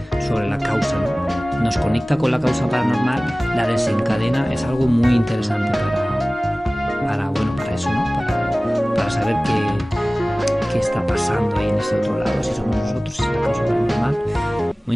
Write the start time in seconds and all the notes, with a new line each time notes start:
0.11 C#2 G#3 A#3 D#4 F4, kick, closed hi-hat
0.35 closed hi-hat
0.47 C#3
0.59 F5, closed hi-hat
0.82 C#2 G#3 A#3 C#4 D#4 F4 D#5, snare, closed hi-hat
1.05 D#4 C#5, closed hi-hat
1.17 F2
1.27 C#4 F5, snare, closed hi-hat
1.52 C#2, closed hi-hat
1.75 D#2 F#3 A#3 C#4 D#4 F4, kick, closed hi-hat
2.00 closed hi-hat
2.10 D#3
2.24 snare, closed hi-hat
2.46 D#2 F#3 A#3 C#4 F4, snare, closed hi-hat
2.69 D#4 A#5, closed hi-hat
2.82 G#2
2.93 C#4 G#5, closed hi-hat
3.17 D#2 F#5, high tom
3.28 floor tom
3.39 A#1 F4 F5, kick, closed hi-hat, shaker
3.63 D#5, closed hi-hat
3.76 A#2
3.86 G#3 C4 C#4 F4 C#5, snare, closed hi-hat
4.10 A#1 C#4, snare, closed hi-hat
4.33 G#3 C4 C#4 D#4 F4, closed hi-hat, shaker
4.46 D#2
4.56 C#4, closed hi-hat
4.81 D#2, closed hi-hat
5.03 G#1 A#3 C4 D#4 F#4, kick, closed hi-hat, shaker
5.27 snare, closed hi-hat
5.40 G#2
5.50 F5, closed hi-hat
5.72 G#1 A#3 C4 D#4 F#4 D#5, snare, closed hi-hat
5.96 F4, closed hi-hat
6.09 C2
6.19 D#4 F5, closed hi-hat
6.43 G#1, closed hi-hat
6.65 C#2 F4 F5, kick, closed hi-hat, shaker
6.88 G#3 A#3 D#4 F4, closed hi-hat
7.01 C#3
7.13 closed hi-hat
7.35 C#2 C#4, snare, closed hi-hat
7.58 G#3 A#3 D#4 F4, closed hi-hat, shaker
7.71 F2
7.82 C#4 G#5, closed hi-hat
8.05 C#2, closed hi-hat
8.20 F#5
8.28 A#1 G#3 C4 C#4 D#4 F4 F5, kick, closed hi-hat, shaker
8.52 D#5, closed hi-hat, shaker
8.65 A#2
8.75 C#5, closed hi-hat, shaker
8.98 A#1 C#4 F5, snare, closed hi-hat
9.22 D#4 G#5, closed hi-hat, shaker
9.35 D#2
9.44 C#4 G#5, snare
9.56 high tom
9.68 A#1, mid tom
9.80 floor tom
9.90 A#1 F4, kick, crash
9.96 G#4
10.15 G#4, closed hi-hat
10.19 F4
10.28 G#1
10.38 G#3 C4 C#4 F4, snare, closed hi-hat
10.42 C#5
10.62 A#1 C5, snare, closed hi-hat
10.85 G#3 C4 C#4 F4, closed hi-hat
10.97 F2
11.09 F4, kick, closed hi-hat
11.15 G#4
11.32 C#2 A#4, closed hi-hat
11.55 G#1 A#3 C4 D#4 F#4, kick, closed hi-hat
11.59 C5
11.79 F#4, snare, closed hi-hat
11.91 G#2
12.02 D#4, closed hi-hat
12.26 C2 A#3 C4 D#4 F#4, snare, closed hi-hat
12.50 snare, closed hi-hat
12.61 G#2
12.72 D#4, kick, snare, closed hi-hat
12.96 G#1, closed hi-hat
13.19 C#2 G#3 A#3 D#4 F4 A#4, kick, closed hi-hat
13.42 G#4 C#5, closed hi-hat
13.55 A#1
13.65 F4, closed hi-hat
13.69 F4
13.89 C#2 G#3 A#3 D#4 F4 G#4, snare, closed hi-hat
14.12 closed hi-hat
14.25 G#1
14.35 F4 A#4, kick, closed hi-hat
14.59 F2 G#4, closed hi-hat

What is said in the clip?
sobre la causa, ¿no? Nos conecta con la causa paranormal, la desencadena, es algo muy interesante para, para bueno, para eso, ¿no? Para, para saber qué, qué está pasando ahí en ese otro lado, si somos nosotros, si es la causa paranormal. Muy